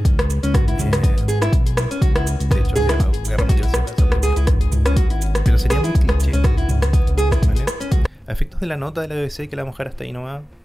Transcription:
0.05 0.39 C#2 loud
0.05 kick loud
0.05 closed hi-hat medium
0.05 shaker soft
0.19 cross-stick loud
0.19 closed hi-hat soft
0.30 shaker medium
0.43 0.75 C#2 medium
0.43 0.53 C#4 medium
0.43 closed hi-hat soft
0.43 shaker medium
0.54 0.66 F#4 medium
0.54 kick loud
0.54 cross-stick medium
0.54 closed hi-hat medium
0.54 mid tom medium
0.54 shaker soft
0.68 0.78 E4 medium
0.68 closed hi-hat soft
0.79 1.13 C#2 medium
0.79 mid tom medium
0.79 shaker medium
0.93 cross-stick loud
0.93 closed hi-hat soft
0.93 shaker medium
1.03 1.16 B3 medium
1.03 kick loud
1.03 closed hi-hat medium
1.03 shaker soft
1.17 1.49 G#1 medium
1.17 closed hi-hat soft
1.28 1.40 G#4 loud
1.28 shaker medium
1.42 1.52 E4 medium
1.42 cross-stick medium
1.42 closed hi-hat soft
1.42 shaker medium
1.53 1.86 B1 medium
1.53 kick loud
1.53 closed hi-hat medium
1.53 shaker soft
1.67 closed hi-hat soft
1.77 cross-stick loud
1.77 shaker medium
1.91 2.01 C#4 medium
1.91 closed hi-hat soft
1.91 shaker soft
2.02 2.36 C#2 loud
2.02 2.14 F#4 medium
2.02 kick loud
2.02 closed hi-hat medium
2.02 shaker soft
2.15 2.26 E4 medium
2.15 cross-stick loud
2.15 closed hi-hat soft
2.27 shaker loud
2.40 2.72 C#2 medium
2.40 closed hi-hat soft
2.40 shaker medium
2.51 2.64 B3 medium
2.51 kick loud
2.51 cross-stick medium
2.51 closed hi-hat medium
2.51 mid tom medium
2.51 shaker soft
2.65 closed hi-hat soft
2.75 3.09 C#2 medium
2.75 2.88 G#4 loud
2.75 mid tom medium
2.75 shaker medium
2.89 3.00 E4 medium
2.89 cross-stick loud
2.89 closed hi-hat soft
2.89 shaker medium
3.00 kick loud
3.00 closed hi-hat medium
3.00 shaker soft
3.14 3.46 G#1 medium
3.14 closed hi-hat soft
3.25 shaker loud
3.38 3.48 C#4 medium
3.38 kick medium
3.38 cross-stick medium
3.38 closed hi-hat soft
3.38 shaker medium
3.49 3.83 B1 medium
3.49 3.61 F#4 medium
3.49 kick loud
3.49 closed hi-hat medium
3.49 shaker soft
3.63 3.73 E4 medium
3.63 closed hi-hat soft
3.74 cross-stick loud
3.74 shaker loud
3.87 closed hi-hat soft
3.87 shaker medium
3.98 4.32 C#2 loud
3.98 4.11 B3 medium
3.98 kick loud
3.98 closed hi-hat medium
3.98 shaker soft
4.12 cross-stick loud
4.12 closed hi-hat soft
4.23 4.35 G#4 loud
4.23 shaker loud
4.36 4.69 C#2 medium
4.36 4.47 E4 medium
4.36 closed hi-hat soft
4.36 shaker medium
4.47 kick loud
4.47 cross-stick medium
4.47 closed hi-hat medium
4.47 mid tom medium
4.47 shaker soft
4.61 closed hi-hat soft
4.72 5.06 C#2 medium
4.72 mid tom medium
4.72 shaker loud
4.86 4.96 C#4 medium
4.86 cross-stick loud
4.86 closed hi-hat soft
4.86 shaker medium
4.96 5.09 F#4 medium
4.96 kick loud
4.96 closed hi-hat medium
4.96 shaker soft
5.10 5.42 G#1 medium
5.10 5.21 E4 medium
5.10 closed hi-hat soft
5.21 shaker loud
5.35 cross-stick medium
5.35 closed hi-hat soft
5.35 shaker medium
5.46 5.80 B1 medium
5.46 5.59 B3 medium
5.46 kick loud
5.46 closed hi-hat medium
5.46 shaker soft
5.59 closed hi-hat soft
5.70 5.83 G#4 loud
5.70 cross-stick loud
5.70 shaker loud
5.84 5.94 E4 medium
5.84 closed hi-hat soft
5.84 shaker medium
5.95 6.29 C#2 loud
5.95 kick loud
5.95 closed hi-hat medium
5.95 shaker soft
6.09 cross-stick medium
6.09 closed hi-hat soft
6.20 shaker loud
6.33 6.65 C#2 medium
6.33 6.43 C#4 medium
6.33 closed hi-hat soft
6.33 shaker medium
6.44 6.56 F#4 medium
6.44 kick loud
6.44 cross-stick medium
6.44 closed hi-hat medium
6.44 mid tom medium
6.44 shaker soft
6.57 6.68 E4 medium
6.57 closed hi-hat soft
6.69 7.03 C#2 medium
6.69 mid tom medium
6.69 shaker medium
6.82 cross-stick medium
6.82 closed hi-hat soft
6.82 shaker medium
6.93 7.06 B3 medium
6.93 kick loud
6.93 closed hi-hat medium
6.93 shaker soft
7.07 7.39 C#2 loud
7.07 closed hi-hat soft
7.18 7.30 G#4 loud
7.18 shaker loud
7.31 7.42 E4 medium
7.31 kick medium
7.31 cross-stick medium
7.31 closed hi-hat soft
7.31 shaker medium
7.42 7.54 C#2 medium
7.42 kick loud
7.42 closed hi-hat medium
7.42 shaker soft
7.56 closed hi-hat soft
7.67 cross-stick medium
7.67 shaker medium
7.80 7.90 C#4 medium
7.80 closed hi-hat soft
7.80 shaker medium
7.91 8.07 C#2 loud
7.91 8.04 F#4 medium
7.91 kick loud
7.91 closed hi-hat medium
7.91 shaker soft

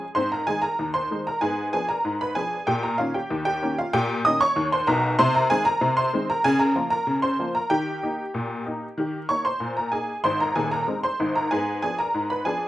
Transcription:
0.00 0.14 G#4 medium
0.15 0.42 G#2 loud
0.15 0.34 C4 medium
0.15 0.30 C5 medium
0.15 0.31 C6 loud
0.32 0.47 A#4 medium
0.32 0.47 A#5 medium
0.47 0.65 D#3 medium
0.47 0.65 G#3 soft
0.47 0.65 D#4 medium
0.47 0.62 G#4 medium
0.47 0.62 G#5 loud
0.62 0.92 A#4 medium
0.62 0.87 A#5 loud
0.79 1.05 D#2 medium
0.94 1.24 C5 medium
0.94 1.19 C6 medium
1.11 1.28 D#3 medium
1.11 1.28 G#3 medium
1.11 1.28 D#4 medium
1.27 1.42 A#4 medium
1.27 1.42 A#5 medium
1.41 1.68 G#2 medium
1.41 1.60 B3 medium
1.41 1.71 G#4 medium
1.41 1.66 G#5 loud
1.73 1.90 F3 medium
1.73 1.91 B3 medium
1.73 1.91 D4 medium
1.73 1.88 G#4 medium
1.73 1.89 G#5 medium
1.89 2.19 A#4 medium
1.89 2.14 A#5 medium
2.05 2.31 G#2 medium
2.21 2.36 B4 medium
2.21 2.36 B5 medium
2.35 2.53 F3 medium
2.35 2.53 B3 medium
2.35 2.54 D4 medium
2.35 2.66 G#4 medium
2.35 2.65 G#5 loud
2.67 2.94 A#2 loud
2.67 2.82 G4 medium
2.67 2.83 G5 loud
2.83 2.98 A#4 medium
2.83 2.99 A#5 loud
2.98 3.16 D#3 medium
2.98 3.17 A#3 medium
2.98 3.17 C#4 medium
2.98 3.14 F4 medium
2.98 3.14 F5 medium
3.14 3.44 G4 medium
3.14 3.40 G5 medium
3.30 3.57 D#2 medium
3.45 3.75 G4 medium
3.45 3.75 G5 loud
3.62 3.79 D#3 medium
3.62 3.80 A#3 medium
3.62 3.80 C#4 medium
3.78 3.93 F4 medium
3.78 3.94 F5 loud
3.93 4.20 A#2 loud
3.93 4.23 G4 medium
3.93 4.18 G5 loud
4.25 4.43 D#3 medium
4.25 4.43 A#3 medium
4.25 4.43 C#4 medium
4.25 4.40 D#5 medium
4.25 4.40 D#6 loud
4.41 4.70 C#5 medium
4.41 4.66 C#6 loud
4.56 4.83 D#2 medium
4.72 4.87 C5 medium
4.72 4.88 C6 loud
4.87 5.13 B1 loud
4.87 5.13 B2 medium
4.87 5.17 A#4 medium
4.87 5.17 A#5 loud
5.19 5.45 C3 loud
5.19 5.34 C5 loud
5.19 5.34 C6 loud
5.35 5.50 A#4 medium
5.35 5.50 A#5 loud
5.50 5.68 D#3 medium
5.50 5.68 G#3 medium
5.50 5.68 C4 medium
5.50 5.65 G#4 medium
5.50 5.66 G#5 loud
5.65 5.95 A#4 medium
5.65 5.90 A#5 loud
5.81 6.08 C3 loud
5.97 6.27 C5 medium
5.97 6.27 C6 loud
6.13 6.30 D#3 medium
6.13 6.31 G#3 medium
6.13 6.31 C4 medium
6.30 6.44 A#4 medium
6.30 6.45 A#5 loud
6.44 6.71 C#3 loud
6.44 6.60 G#4 loud
6.44 6.60 G#5 loud
6.59 6.90 A#4 medium
6.59 6.89 A#5 loud
6.75 6.93 F3 medium
6.75 6.93 A#3 medium
6.75 6.93 F4 medium
6.90 7.21 A#4 medium
6.90 7.16 A#5 loud
7.07 7.34 C#3 medium
7.22 7.53 C5 medium
7.22 7.48 C6 loud
7.39 7.57 F3 medium
7.39 7.57 A#3 medium
7.39 7.57 F4 medium
7.55 7.71 A#4 medium
7.55 7.71 A#5 loud
7.70 7.98 D#3 medium
7.70 8.98 G4 medium
7.70 8.97 G5 loud
8.03 8.20 A#3 medium
8.03 8.20 D#4 medium
8.34 8.61 A#2 medium
8.66 8.84 A#3 medium
8.66 8.84 D#4 medium
8.98 9.25 D#3 medium
8.98 9.17 G4 medium
9.29 9.47 A#3 soft
9.29 9.47 D#4 medium
9.29 9.45 C#5 medium
9.29 9.45 C#6 medium
9.45 9.75 C5 medium
9.45 9.71 C6 medium
9.60 9.88 A#2 medium
9.77 9.92 A#4 medium
9.77 9.93 A#5 medium
9.92 10.10 A#3 medium
9.92 10.10 D#4 medium
9.92 10.23 G#4 medium
9.92 10.18 G#5 medium
10.24 10.50 G#1 medium
10.24 10.50 G#2 medium
10.24 10.40 C5 medium
10.24 10.40 C6 loud
10.40 10.56 A#4 medium
10.40 10.57 A#5 loud
10.55 10.82 D#1 medium
10.55 10.82 D#2 medium
10.55 10.71 G#4 medium
10.55 10.72 G#5 medium
10.71 11.02 A#4 medium
10.71 10.97 A#5 loud
10.88 11.05 G#3 medium
10.88 11.05 C4 medium
10.88 11.05 D#4 medium
11.03 11.34 C5 medium
11.03 11.34 C6 medium
11.20 11.45 G#1 medium
11.20 11.45 G#2 medium
11.36 11.51 A#4 medium
11.36 11.51 A#5 medium
11.51 11.79 G#2 loud
11.51 11.70 B3 medium
11.51 11.81 G#4 medium
11.51 11.81 G#5 loud
11.82 12.00 F3 medium
11.82 12.01 B3 medium
11.82 12.01 D4 medium
11.82 11.98 G#4 medium
11.82 11.99 G#5 loud
11.99 12.29 A#4 medium
11.99 12.29 A#5 medium
12.14 12.41 G#2 medium
12.30 12.46 B4 medium
12.30 12.46 B5 medium
12.45 12.63 F3 medium
12.45 12.63 B3 medium
12.45 12.64 D4 medium
12.45 12.68 G#4 medium
12.45 12.68 G#5 loud

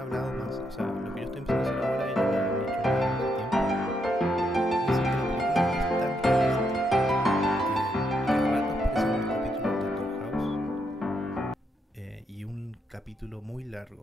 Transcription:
0.00 0.76 G4 medium
0.00 0.75 C5 medium
0.11 0.40 C2 medium
0.11 0.40 C3 medium
0.46 0.64 G3 soft
0.46 0.65 C4 soft
0.46 0.65 E4 soft
0.80 1.09 G1 medium
0.80 1.09 G2 medium
1.14 1.33 G3 soft
1.14 1.33 C4 soft
1.14 1.34 E4 soft
1.49 1.78 C2 medium
1.49 1.78 C3 medium
1.49 1.65 A#4 medium
1.49 1.65 C5 medium
1.49 1.66 E5 medium
1.66 1.83 D5 medium
1.82 2.01 A#3 medium
1.82 2.02 C4 medium
1.82 2.02 G4 medium
1.82 1.99 E5 medium
2.00 2.17 D5 medium
2.16 2.45 G1 medium
2.16 2.45 G2 medium
2.16 2.33 A#4 medium
2.16 2.33 C5 medium
2.16 2.31 E5 loud
2.33 2.60 E5 medium
2.50 2.69 A#3 soft
2.50 2.69 C4 medium
2.50 2.69 G4 medium
2.68 2.85 F5 medium
2.84 3.14 C2 medium
2.84 3.14 C3 medium
2.84 3.01 C5 medium
2.84 3.01 E5 medium
2.84 3.01 G5 loud
3.01 3.50 A5 medium
3.19 3.37 A#3 medium
3.19 3.38 C4 medium
3.19 3.38 G4 medium
3.52 3.82 G1 medium
3.52 3.82 G2 medium
3.52 3.69 E5 medium
3.52 3.68 G5 medium
3.52 3.69 A#5 loud
3.69 4.02 G5 loud
3.87 4.06 A#3 medium
3.87 4.06 C4 medium
3.87 4.06 G4 medium
4.04 4.36 A4 medium
4.04 4.36 C5 medium
4.04 4.36 F5 loud
4.21 4.50 F2 medium
4.21 4.50 F3 loud
4.38 4.55 A5 medium
4.55 4.73 A3 medium
4.55 4.74 C4 medium
4.55 4.74 F4 medium
4.55 4.72 G5 loud
4.71 4.99 A5 loud
4.88 5.17 C2 loud
4.88 5.17 C3 loud
5.05 5.32 G5 loud
5.22 5.41 A3 medium
5.22 5.41 C4 medium
5.22 5.42 F4 medium
5.40 5.57 F5 loud
5.56 5.85 F2 medium
5.56 5.85 F3 loud
5.56 5.73 G5 loud
5.73 6.14 F5 loud
5.90 6.09 A3 medium
5.90 6.09 C4 medium
5.90 6.09 F4 medium
6.24 6.53 C2 loud
6.24 6.53 C3 loud
6.24 6.40 A4 medium
6.24 6.40 C5 loud
6.24 6.41 F5 loud
6.41 6.73 E5 loud
6.57 6.76 A3 medium
6.57 6.77 C4 medium
6.57 6.77 F4 medium
6.75 6.92 F5 loud
6.91 7.19 C2 medium
6.91 7.19 C3 medium
6.91 7.08 C5 medium
6.91 7.08 E5 medium
6.91 7.09 G5 loud
7.09 7.26 B5 loud
7.25 7.53 G1 loud
7.25 7.53 G2 loud
7.25 7.43 C6 loud
7.43 7.60 A5 loud
7.60 7.78 C4 medium
7.60 7.78 E4 medium
7.60 7.77 B5 loud
7.76 8.04 A5 loud
7.94 8.21 C2 medium
7.94 8.21 C3 medium
8.11 8.28 G5 medium
8.27 8.57 D2 medium
8.27 8.57 D3 loud
8.27 8.44 C5 medium
8.27 8.44 D5 medium
8.27 8.45 F#5 loud
8.45 8.77 F5 medium
8.62 8.81 A3 soft
8.62 8.81 C4 medium
8.62 8.81 D4 medium
8.79 8.96 E5 medium
8.96 9.25 A1 medium
8.96 9.25 A2 medium
8.96 9.12 C5 medium
8.96 9.12 D5 medium
8.96 9.12 F#5 loud
9.13 9.30 F#5 medium
9.29 9.49 A3 soft
9.29 9.49 C4 soft
9.29 9.49 D4 soft
9.29 9.62 E5 medium
9.64 9.94 G1 medium
9.64 9.94 G2 medium
9.64 11.54 G4 medium
9.64 11.54 B4 medium
9.64 11.54 D5 medium
9.99 10.18 G3 soft
9.99 10.18 B3 soft
9.99 10.19 D4 soft
10.33 10.62 D2 medium
10.33 10.62 D3 medium
10.67 10.86 G3 soft
10.67 10.87 B3 soft
10.67 10.87 D4 soft
11.02 11.31 G1 medium
11.02 11.31 G2 medium
11.36 11.54 B1 medium
11.36 11.54 B2 medium

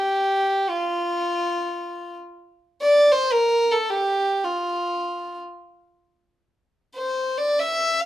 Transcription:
0.00 0.71 G4 medium
0.69 2.15 F4 medium
2.82 3.13 D5 medium
3.11 3.33 C5 medium
3.32 3.73 A#4 medium
3.71 3.91 A4 medium
3.89 4.46 G4 medium
4.44 5.38 F4 medium
6.95 7.39 C5 medium
7.37 7.60 D5 medium
7.59 8.02 E5 medium
8.00 8.05 F5 medium

